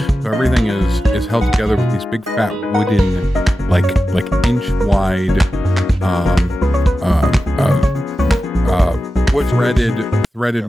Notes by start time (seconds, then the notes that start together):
Already playing: F3 C#4 B4
0.08 C#3, muted clean electric guitar stroke, kick, shaker
0.20 muted clean electric guitar stroke, closed hi-hat, shaker
0.33 F3 C#4 F4 D#5, open hi-hat, shaker
0.44 C#2, muted clean electric guitar stroke, closed hi-hat, shaker
0.56 C#4 F4 B4, kick, clap, shaker
0.68 F3 C#4 B4, muted clean electric guitar stroke, closed hi-hat, shaker
0.81 A#1, muted clean electric guitar stroke, open hi-hat, shaker
0.92 C#4 F4 B4, closed hi-hat, shaker
1.05 B1 G#3 D#4 G#4 B4 C#5, kick, shaker
1.17 muted clean electric guitar stroke, closed hi-hat, shaker
1.29 G#3 D#4 B4, muted clean electric guitar stroke, open hi-hat, shaker
1.41 B1 D#4 G#4 B4 F#5, closed hi-hat, shaker
1.54 kick, clap, shaker
1.65 B1 D#4 G#4 B4, closed hi-hat, shaker
1.77 B2 G#3 D#4 F4 G#4 B4, open hi-hat, shaker
1.90 muted clean electric guitar stroke, closed hi-hat, shaker
2.02 muted clean electric guitar stroke
2.14 muted clean electric guitar stroke
2.26 G#3 D#4 B4 D#5
2.38 muted clean electric guitar stroke
2.50 D#4 G#4 B4
2.62 G#3 D#4 B4, muted clean electric guitar stroke
2.74 A#4 F#5, muted clean electric guitar stroke
2.86 D#4 G#4 B4
2.98 F#1 F#3 A#3 C#4 A#4, kick, crash
3.11 shaker
3.23 F#1, open hi-hat, shaker
3.35 F#3 A#3 C#4 A#4 D#5, shaker
3.47 kick, clap, shaker
3.59 F#1 F#3 A#3 C#4 A#4, shaker
3.71 F#2, open hi-hat, shaker
3.83 C#5, shaker
3.96 F#2 C#5, kick, closed hi-hat, shaker
4.07 F#3 A#3 C#4 A#4, shaker
4.20 open hi-hat, shaker
4.31 G#1 F#3 A#3 C#4 A#4 C#5, shaker
4.44 A#4, kick, clap, closed hi-hat, shaker
4.56 F#3 A#3 C#4 A#4, shaker
4.68 F1, open hi-hat, shaker
4.80 A#4, shaker
4.92 F#1 F#3 A#3 C#4 A#4, kick, closed hi-hat, shaker
5.04 shaker
5.17 open hi-hat, shaker
5.28 F#1 F#3 A#3 C#4 C#5, shaker
5.41 kick, clap, shaker
5.53 F#1 F#3 A#3 C#4 D#4, shaker
5.65 F#2, open hi-hat, shaker
5.77 clap, shaker
5.89 F#2, kick, closed hi-hat, shaker
6.01 F#3 A#3 C#4 A#4, shaker
6.14 open hi-hat, shaker
6.25 F#1 F#3 A#3 C#4 A#4, shaker
6.37 A#1, kick, clap, shaker
6.50 F#3 A#3 C#4 A#4, shaker
6.61 C#2 F3 B3 C#4 G#4 B4, open hi-hat, shaker
6.74 C#5, shaker
6.86 B4, kick, closed hi-hat, shaker
6.98 shaker
7.10 C#2, open hi-hat, shaker
7.22 F3 B3 C#4 G#4 D#5, shaker
7.34 kick, clap, shaker
7.46 C#2 F3 B3 C#4 G#4, shaker
7.58 C#3, open hi-hat, shaker
7.70 C#5, shaker
7.83 C#3 C#5, kick, closed hi-hat, shaker
7.95 F3 B3 C#4 G#4, shaker
8.07 open hi-hat, shaker
8.19 C#2 F3 B3 C#4 B4 C#5, shaker
8.31 A#4, kick, clap, closed hi-hat, shaker
8.43 F3 B3 C#4 G#4, shaker
8.55 A#1, open hi-hat, shaker
8.67 A#4, shaker
8.79 B1 F#3 B3 D#4 G#4, kick, closed hi-hat, shaker
8.92 shaker
9.04 open hi-hat, shaker
9.16 B1 F#3 B3 D#4 G#4, shaker
9.28 kick, clap, closed hi-hat, shaker
9.40 B1 F#3 B3 D#4 G#4, shaker
9.52 B2, open hi-hat, shaker
9.64 shaker
9.76 B2, kick, closed hi-hat, shaker
9.88 F#3 B3 D#4 G#4, shaker
10.01 open hi-hat, shaker
10.12 G#2 F#3 B3 D#4 G#4, shaker